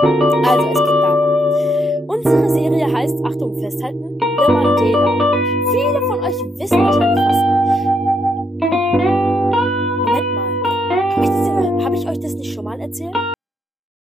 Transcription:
0.02 D3 C4 F4 F#4 A4 A#4
0.21 D5
0.33 A#4
0.47 D5
0.58 A#4
0.76 D5
0.87 D5
2.25 C3 D#4 E4 G4 A#4
4.22 A#4
4.38 D5
4.48 G2 B3 D4 F4 A#4 B4
4.64 D5
4.77 A#4
4.94 D5
5.06 A#4
5.20 D5
5.33 B4
6.71 G2 B3 D4 F4 G4 A#4
6.88 D5
7.01 F5
7.17 G5
7.29 G5
8.62 E4
8.72 F4
8.93 G2 B3 D4 F4 B4
8.99 G4
9.53 B4
10.07 B4
10.65 A#4
10.90 G4
11.17 G2 B3 D4 F4 A#4
11.64 F4
13.15 A#4

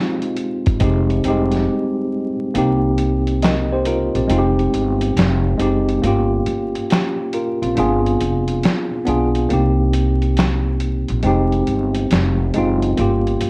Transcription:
Already playing: G#3 C4 D#4 F4 G4
0.22 closed hi-hat
0.37 closed hi-hat
0.66 G#1, kick, closed hi-hat
0.80 F1 G#3 C4 D#4, kick, closed hi-hat
0.84 G4
1.10 closed hi-hat
1.24 F1 G3 C4 D#4, closed hi-hat
1.28 G#3 G4
1.52 snare, closed hi-hat
2.54 C2 A#3 C4 D#4, closed hi-hat
2.58 G4
2.98 closed hi-hat
3.27 closed hi-hat
3.42 A#4 D#5, finger snap, snare, closed hi-hat
3.72 G4 C5
3.85 F4 A#4, closed hi-hat
4.15 A#1 C4 G4, closed hi-hat
4.27 F1 G#3 C4 D#4, closed hi-hat
4.32 F4
4.38 G4
4.59 closed hi-hat
4.73 G1, closed hi-hat
5.01 closed hi-hat
5.17 F1, finger snap, snare, closed hi-hat
5.58 F#1 G#3 C4 D#4, closed hi-hat
5.62 G4
5.89 closed hi-hat
6.02 G1 A#3 C#4 F4, closed hi-hat
6.07 G4
6.46 G1, closed hi-hat
6.75 closed hi-hat
6.90 C#4 G4, finger snap, snare, closed hi-hat
7.33 F4 A#4, closed hi-hat
7.62 A#1 C4 F4, closed hi-hat
7.75 G1 A#3 D4 F4, closed hi-hat
7.79 B3 G#4
8.06 closed hi-hat
8.20 F1, closed hi-hat
8.48 closed hi-hat
8.63 finger snap, snare, closed hi-hat
9.05 B1 B3 D4 F4, closed hi-hat
9.09 G#4
9.35 closed hi-hat
9.49 C2 A#3 C4 D#4, closed hi-hat
9.53 G4
9.93 closed hi-hat
10.22 closed hi-hat
10.37 finger snap, snare, closed hi-hat
10.80 closed hi-hat
11.08 A#1, closed hi-hat
11.23 F1 G#3 C4 D#4, closed hi-hat
11.27 G4
11.52 closed hi-hat
11.67 G1, closed hi-hat
11.95 closed hi-hat
12.11 F1, finger snap, snare, closed hi-hat
12.54 F#1 G#3 C4 D#4, closed hi-hat
12.58 F4
12.83 closed hi-hat
12.97 G1 A#3 C#4 F4 G4, closed hi-hat
13.27 closed hi-hat
13.41 G1, closed hi-hat

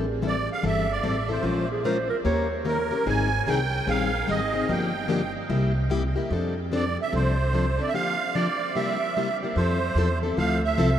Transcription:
Already playing: A1
0.22 E3 G3 C4 E4 A4
0.27 D5
0.53 F5
0.63 G1 E3 G3 C4 E4 A4 E5
0.92 D5
1.03 A1 E3 G3 C4 E4 A4
1.29 C4 E4 A4 C5
1.43 A#1 F3 G#3 C#4 F4 A#4
1.72 G#4
1.84 F3 G#3 C#4 F4 A#4 C5
2.10 A#4
2.25 D#2 D#3 A#3 C#4 G4 A#4 C#5
2.65 D#3 A#3 C#4 G4 A#4
2.91 C#4 G4 A#4
3.06 G#1 D#3 G3 C4 D#4 G#4 G#5
3.46 C2 D#3 G3 C4 D#4 G#4 G5
3.87 A#1 D#3 G3 C4 D#4 G#4 F5
4.27 G#1 D#3 G3 C4 D#4 G#4 D#5
4.53 C4 D#4 G#4
4.68 G1 D3 F3 A#3 D4 G4 G5
5.08 D3 F3 A#3 D4 G4
5.50 C2 C3 G3 A#3 E4 G4
5.90 C3 G3 A#3 E4 G4
6.16 A#3 E4 G4
6.31 F2 F3 C4 D4 A4
6.72 F3 C4 D4 A4 D5
7.02 E5
7.12 C2 F3 C4 D4 A4 C5
7.53 F3 C4 D4 A4
7.78 C4 D4 A4 D5
7.89 E5
7.94 D3 F3 A#3 D4 G4 F5
8.34 D3 F3 A#3 D4 G4 D5
8.75 C3 G3 A#3 E4 G4 E5
9.16 C3 G3 A#3 E4 G4
9.43 A#3 E4 G4
9.56 F2 F3 C4 E4 A4 C5
9.95 E2 F3 C4 E4 A4
10.23 C4 E4 A4
10.37 D2 F3 C4 E4 A4 F5
10.64 E5
10.77 C2 F3 C4 E4 A4

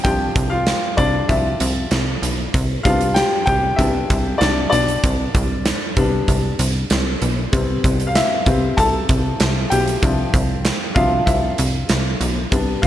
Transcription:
0.04 C2 F3 D4 G4 G5, kick, closed hi-hat
0.36 C2, kick, closed hi-hat
0.50 F4 F5
0.67 snare, closed hi-hat
0.97 C2 D4 D5, kick, closed hi-hat
1.28 C2 F3 D4 E4 E5, kick, closed hi-hat
1.60 C2, closed hi-hat
1.91 C2, snare, closed hi-hat
2.22 B1, closed hi-hat
2.54 C2, kick, closed hi-hat
2.83 C2 G3 B3 D4 F4 F5, kick, closed hi-hat
3.01 closed hi-hat
3.14 G4 G5, snare, closed hi-hat
3.46 C2 G4 G5, kick, closed hi-hat
3.76 C2 G3 B3 D4 E4 E5, kick, closed hi-hat
4.10 C2, kick, closed hi-hat
4.38 C2 D4 D5, snare, closed hi-hat
4.70 B1 D4 D5, closed hi-hat
4.88 closed hi-hat
5.04 C2, kick, closed hi-hat
5.35 C2, kick, closed hi-hat
5.65 snare, closed hi-hat
5.97 C2 G3 B3 D4, kick, closed hi-hat
6.28 C2, kick, closed hi-hat
6.59 C2, closed hi-hat
6.90 C2, snare, closed hi-hat
7.22 B1, closed hi-hat
7.52 C2 G3 B3 C4, kick, closed hi-hat
7.84 C2, kick, closed hi-hat
8.00 closed hi-hat
8.07 F5
8.15 E4 E5, snare, clap, closed hi-hat
8.46 C2 G3 B3 C4, kick, closed hi-hat
8.77 C2 A4 A5, kick, closed hi-hat
9.09 C2, kick, closed hi-hat
9.40 C2, snare, clap, closed hi-hat
9.70 B1 G4 G5, closed hi-hat
9.88 closed hi-hat
10.02 C2 F3 D4 E4, kick, closed hi-hat
10.34 C2, kick, closed hi-hat
10.65 snare, clap, closed hi-hat
10.95 C2 F3 D4 F4 E5 F5, kick, closed hi-hat
11.26 C2 E4 E5, kick, closed hi-hat
11.58 C2, closed hi-hat
11.89 C2, snare, clap, closed hi-hat
12.21 B1, closed hi-hat
12.51 C2 G3 B3 D4, kick, closed hi-hat
12.82 F5

